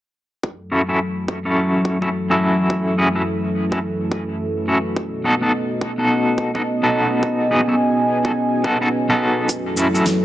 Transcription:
0.43 F#3 C#4 E4 A4, kick
0.67 F#4
0.72 C#4 E4 F#4 A4
0.88 C#4 E4 F#4 A4
1.28 B4 E5, kick
1.45 C#4 E4 F#4 A4
1.85 kick
2.02 C#4 E4 F#4 A4, kick
2.30 C#4 E4 F#4 A4
2.70 kick
2.98 C#4 E4 F#4 G#4
3.15 C#4 E4 F#4 A4
3.72 C#4 E4 F#4 A4, kick
4.12 kick
4.68 C#4 E4 F#4 A4
4.96 B3 D#5, kick
5.24 B3 D#4 F#4 A4
5.41 B3 D#4 F#4 A4
5.81 kick
5.98 B3 D#4 F#4 A4
6.18 D#5
6.38 kick
6.55 B3 D#4 F#4 A4, kick
6.83 B3 D#4 F#4 A4
7.23 G#5, kick
7.51 B3 D#4 F#4 G#4
7.68 B3 D#4 F#4 A4
8.25 B3 D#4 F#4 A4, kick
8.64 B3 D#4 F#4 A4, kick
8.81 B3 D#4 F#4 A4
9.10 B3 D#4 F#4 A4
9.49 F#3 E4 A4, kick, closed hi-hat, maracas
9.77 C#4 E4 F#4 A4, maracas
9.94 C#4 E4 F#4 A4 E5, maracas
10.06 snare, closed hi-hat, maracas

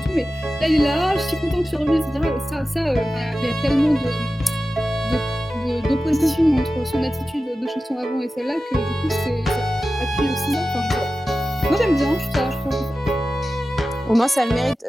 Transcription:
Already playing: E4 G#4 B4 C#5
0.06 C#2 E5, kick
0.43 E4 G#4 C#5
0.61 C#2
0.78 E4 G#4 B4 C#5, kick
1.15 C#2 E4 G#4 C#5
1.51 kick
1.87 C#2 E4 G#4 C#5
2.23 E4 G#4 B4 C#5, kick
2.59 G#1
2.95 A1 E4 A4 B4 E5, kick
3.32 E4 A4 C#5 E5
3.50 A1
3.68 E4 A4 B4 D5 E5, kick
3.78 C#5
3.87 B4
3.95 C#5
4.04 A1 E4 A4 C#5 E5
4.40 C#5, kick
4.76 A1 E4 A4 C#5 E5
5.12 E4 A4 B4 E5, kick
5.49 F#1 B4
5.68 A4
5.84 E1 E4 A4 B4 D5, kick
6.20 E4 A4 B4
6.39 E1
6.57 E4 A4 B4 D5, kick
6.93 E1 E4 A4 B4
7.65 E4 A4 B4
8.02 E4 A4 B4 D5
8.39 B4
8.74 F#1 F#4 G#4 A4 C#5, kick
9.09 F#4 G#4 A4 E5, tambourine
9.29 G#1
9.46 F#4 G#4 A4 C#5 F#5, kick, clap
9.82 C#2 F#4 G#4 A4 G#5, tambourine
10.18 F#1 F#4 G#4 A4 C#5, kick
10.54 F#5, tambourine
10.91 F#4 G#4 A4 C#5, kick, clap
11.26 C#2 E4 G#4 C#5 F#5, tambourine
11.63 C#2 E4 G#4 B4 C#5 E5, kick
11.98 E4 G#4 C#5, tambourine
12.16 B1
12.35 E4 G#4 B4 C#5, kick, clap
12.70 C#2 E4 G#4 C#5, tambourine
12.92 B4
13.06 E4 G#4 B4 C#5, kick
13.42 tambourine
13.77 E4 G#4 B4 C#5, kick, clap
14.15 C#5, tambourine
14.50 A1 E4 A4 B4 E5, kick
14.55 D5

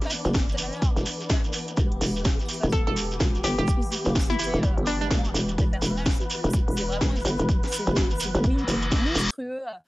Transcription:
Already playing: E3 B3 D4
0.02 snare, closed hi-hat
0.10 open hi-hat, shekere
0.25 F#1, closed hi-hat, shekere
0.34 kick, snare, closed hi-hat, shekere
0.49 closed hi-hat, shekere
0.58 open hi-hat, shekere
0.73 closed hi-hat, shekere
0.82 kick, closed hi-hat, shekere
0.96 E1, closed hi-hat, shekere
1.06 open hi-hat, shekere
1.20 closed hi-hat, shekere
1.29 kick, snare, closed hi-hat, shekere
1.44 closed hi-hat, shekere
1.53 open hi-hat, shekere
1.68 closed hi-hat, shekere
1.77 E1 G4, kick, closed hi-hat, shekere
1.92 closed hi-hat
2.01 E1, open hi-hat, shekere
2.16 shekere
2.25 kick, snare, closed hi-hat, shekere
2.39 closed hi-hat, shekere
2.49 open hi-hat, shekere
2.63 E1, closed hi-hat, shekere
2.72 A4, kick, closed hi-hat, shekere
2.87 E1 A4, closed hi-hat
2.96 open hi-hat, shekere
3.11 closed hi-hat, shekere
3.20 E1, kick, snare, closed hi-hat, shekere
3.35 closed hi-hat, shekere
3.44 G1 G4, open hi-hat, shekere
3.58 E1 G4, closed hi-hat, shekere
3.68 kick, closed hi-hat, shekere
3.82 closed hi-hat
3.92 open hi-hat, shekere
4.05 F#1, shekere
4.15 kick, snare, closed hi-hat, shekere
4.30 E4, closed hi-hat, shekere
4.39 E4, open hi-hat, shekere
4.54 E1, closed hi-hat, shekere
4.63 kick, closed hi-hat, shekere
4.77 G1, closed hi-hat
4.86 D4, open hi-hat, shekere
5.01 D4, closed hi-hat, shekere
5.11 E1, kick, snare, closed hi-hat, shekere
5.24 closed hi-hat, shekere
5.34 E1, open hi-hat, shekere
5.48 closed hi-hat, shekere
5.58 E1 B4, kick, closed hi-hat, shekere
5.73 closed hi-hat
5.82 E1, open hi-hat, shekere
5.97 shekere
6.06 kick, snare, closed hi-hat, shekere
6.21 closed hi-hat, shekere
6.30 open hi-hat, shekere
6.44 E1, closed hi-hat, shekere
6.53 kick, closed hi-hat, shekere
6.68 E1, closed hi-hat
6.77 open hi-hat, shekere
6.92 closed hi-hat, shekere
7.01 E1, kick, snare, closed hi-hat, shekere
7.16 closed hi-hat, shekere
7.25 G1, open hi-hat, shekere
7.39 E1, closed hi-hat, shekere
7.49 kick, closed hi-hat, shekere
7.63 snare, closed hi-hat
7.72 open hi-hat, shekere
7.87 F#1, closed hi-hat, shekere
7.96 kick, snare, closed hi-hat, shekere
8.10 closed hi-hat, shekere
8.20 open hi-hat, shekere
8.35 G1, closed hi-hat, shekere
8.43 kick, closed hi-hat, reverse cymbal, shekere
8.58 closed hi-hat, shekere
8.68 F#1, open hi-hat, shekere
8.82 closed hi-hat, shekere
8.91 kick, snare, closed hi-hat, shekere
9.06 closed hi-hat, shekere
9.15 E1, open hi-hat, shekere

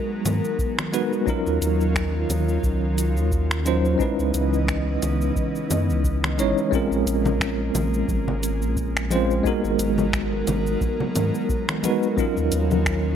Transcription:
Already playing: F#3 G#3 B3 D#4 F#4 A#4
0.25 G#2, closed hi-hat, low conga, shaker
0.45 shaker
0.59 kick, shaker
0.79 finger snap, low conga, shaker
0.92 G#3 B3 D#4 F#4 B4, closed hi-hat, shaker
1.13 shaker
1.26 D#3 F#3 C#4 D#4 F4 A#4, kick, shaker
1.46 D#2, shaker
1.61 D#2, closed hi-hat, shaker
1.81 shaker
1.95 finger snap, kick, shaker
2.29 D#2, closed hi-hat, low conga, shaker
2.49 shaker
2.63 C#2, kick, shaker
2.98 closed hi-hat, shaker
3.17 D#2, shaker
3.32 kick, shaker
3.51 finger snap, shaker
3.66 F#3 C#4 D#4 F4 C5, closed hi-hat, shaker
3.85 shaker
3.98 C#3 E3 G#3 B3 C#4 D#4 E4 D#5, kick, shaker
4.02 B4
4.19 C#2, shaker
4.34 C#2, closed hi-hat, shaker
4.54 shaker
4.68 finger snap, kick, shaker
5.02 C#2, closed hi-hat, low conga, shaker
5.21 shaker
5.36 kick, shaker
5.55 shaker
5.70 F#2, closed hi-hat, low conga, shaker
5.89 C#2, shaker
6.04 kick, shaker
6.24 finger snap, low conga, shaker
6.38 G#1 G#3 C#4 D#4 E4 C#5, closed hi-hat, shaker
6.58 shaker
6.71 G#3 A#3 C4 C#4 F4, kick, shaker
6.75 A#4
6.91 A#1, shaker
7.06 A#1, closed hi-hat, shaker
7.25 high conga, low conga, shaker
7.40 finger snap, kick, shaker
7.74 A#1, closed hi-hat, low conga, shaker
7.94 shaker
8.08 G#1, kick, high conga, shaker
8.28 low conga
8.43 closed hi-hat, shaker
8.62 A#1, shaker
8.77 kick, shaker
8.97 finger snap, shaker
9.11 G#3 C4 C#4 F4 C5, closed hi-hat, high conga, shaker
9.31 shaker
9.44 F#3 G#3 B3 D#4 F#4 A#4, kick, shaker
9.64 G#1, shaker
9.79 G#1, closed hi-hat, shaker
9.98 high conga, low conga, shaker
10.13 finger snap, kick, shaker
10.47 G#1, closed hi-hat, low conga, shaker
10.67 shaker
10.81 kick, high conga, shaker
11.00 low conga
11.16 G#2, closed hi-hat, low conga, shaker
11.35 shaker
11.49 kick, shaker
11.69 finger snap, low conga, shaker
11.83 G#3 B3 D#4 F#4 B4, closed hi-hat, high conga, shaker
12.03 shaker
12.17 D#3 F#3 C#4 D#4 F4 A#4, kick, shaker
12.37 D#2, shaker
12.52 D#2, closed hi-hat, shaker
12.71 high conga, low conga, shaker
12.86 finger snap, kick, shaker

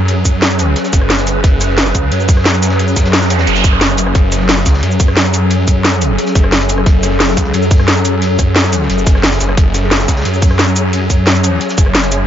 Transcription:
Already playing: F#2 F#3 C#4 G#4 B4
0.08 closed hi-hat
0.25 F#2, kick, closed hi-hat, shaker
0.42 snare, closed hi-hat
0.50 closed hi-hat, shaker
0.59 closed hi-hat, shaker
0.76 snare, closed hi-hat
0.84 snare, closed hi-hat, shaker
0.93 F#1, kick, closed hi-hat, shaker
1.01 cross-stick
1.10 snare, closed hi-hat
1.18 snare, closed hi-hat, shaker
1.27 snare, closed hi-hat, shaker
1.44 F#1, kick, closed hi-hat
1.60 cross-stick, snare, closed hi-hat, shaker
1.69 snare
1.77 snare, closed hi-hat
1.86 snare, shaker
1.95 C#2, kick, closed hi-hat, shaker
2.11 F#2, closed hi-hat
2.20 shaker
2.29 kick, closed hi-hat, open hi-hat, shaker
2.37 cross-stick
2.46 snare, closed hi-hat
2.54 snare, shaker
2.62 snare, closed hi-hat, shaker
2.70 snare, closed hi-hat
2.79 closed hi-hat, noise sweep
2.88 shaker
2.96 F#2, kick, snare, closed hi-hat, shaker
3.05 snare, closed hi-hat
3.13 snare, closed hi-hat
3.22 snare, closed hi-hat, shaker
3.30 snare, closed hi-hat, shaker
3.39 snare, closed hi-hat
3.47 F#1, snare, closed hi-hat
3.56 snare, closed hi-hat, shaker
3.64 kick, closed hi-hat, shaker
3.73 cross-stick
3.81 snare, closed hi-hat
3.90 snare, shaker
3.97 closed hi-hat, shaker
4.07 cross-stick
4.15 F#1 A4, kick, closed hi-hat
4.32 cross-stick, snare, closed hi-hat, shaker
4.40 snare
4.49 snare, closed hi-hat
4.57 snare, shaker
4.66 C#2, kick, snare, closed hi-hat, shaker
4.74 snare, closed hi-hat
4.78 snare, closed hi-hat
4.83 F#2, closed hi-hat
4.91 shaker
5.00 kick, closed hi-hat, open hi-hat, shaker
5.08 cross-stick
5.16 snare, closed hi-hat
5.25 snare, shaker
5.34 closed hi-hat, shaker
5.50 closed hi-hat
5.67 F#2, kick, closed hi-hat, shaker
5.84 snare, closed hi-hat
5.92 closed hi-hat, shaker
6.01 closed hi-hat, shaker
6.18 snare, closed hi-hat
6.26 snare, closed hi-hat, shaker
6.35 F#1, kick, closed hi-hat, shaker
6.44 cross-stick
6.52 snare, closed hi-hat
6.60 snare, closed hi-hat, shaker
6.69 snare, closed hi-hat, shaker
6.78 cross-stick
6.86 F#1, kick, closed hi-hat
7.03 cross-stick, snare, closed hi-hat, shaker
7.11 snare
7.19 snare, closed hi-hat
7.29 snare, shaker
7.37 C#2, kick, closed hi-hat, shaker
7.45 closed hi-hat
7.54 F#2, closed hi-hat
7.63 shaker
7.71 kick, closed hi-hat, open hi-hat, shaker
7.79 cross-stick
7.88 snare, closed hi-hat
7.96 snare, shaker
8.05 closed hi-hat, shaker
8.22 closed hi-hat
8.38 F#2, kick, cross-stick, closed hi-hat, shaker
8.55 snare, closed hi-hat
8.64 snare, closed hi-hat, shaker
8.73 closed hi-hat, shaker
8.82 snare
8.90 F#1, closed hi-hat
8.98 shaker
9.06 kick, snare, closed hi-hat, shaker
9.15 cross-stick, snare
9.22 snare, closed hi-hat
9.32 snare, closed hi-hat, shaker
9.36 snare, closed hi-hat
9.40 F#1, snare, closed hi-hat, shaker
9.49 cross-stick
9.57 F#1 C#5, kick, closed hi-hat
9.74 cross-stick, snare, closed hi-hat, shaker
9.83 snare
9.91 snare, closed hi-hat
10.00 snare, shaker
10.08 C#2, kick, snare, closed hi-hat, shaker
10.17 snare, closed hi-hat
10.21 snare, closed hi-hat
10.25 F#2, closed hi-hat
10.34 shaker
10.42 kick, closed hi-hat, open hi-hat, shaker
10.51 cross-stick
10.58 snare, closed hi-hat
10.67 snare, shaker
10.76 closed hi-hat, shaker
10.93 closed hi-hat
11.10 F#2, kick, closed hi-hat, shaker
11.26 snare, closed hi-hat
11.35 closed hi-hat, shaker
11.44 closed hi-hat, shaker
11.60 snare, closed hi-hat
11.69 snare, closed hi-hat, shaker
11.77 F#1, kick, closed hi-hat, shaker
11.86 cross-stick
11.95 snare, closed hi-hat
12.03 snare, closed hi-hat, shaker
12.11 snare, closed hi-hat, shaker

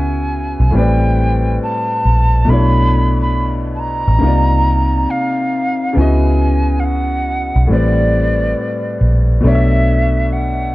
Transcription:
Already playing: C#2 C#3 B3 E4 F#4 E5 G#5
0.60 B1
0.71 A1 A2 G3 C4
0.76 B4 D5 G5
1.62 A5
2.05 A#1
2.45 B1 B2 A3 D4
2.50 E4 C#5 B5
3.21 B5
3.75 A5
3.80 A#5
4.08 A1
4.19 C2 C3 A#3 D#4
4.24 F4 D5
5.10 F5
5.93 C#2 C#3 B3 E4
5.98 F#4 D#5 G#5
6.80 F5
6.85 F#5
7.56 B1
7.67 A1 A2 G3 C4
7.71 B4 D5
9.01 A#1
9.41 B1 B2 A3 D4
9.46 C#5 D5 E5
9.55 E5
10.33 F#5

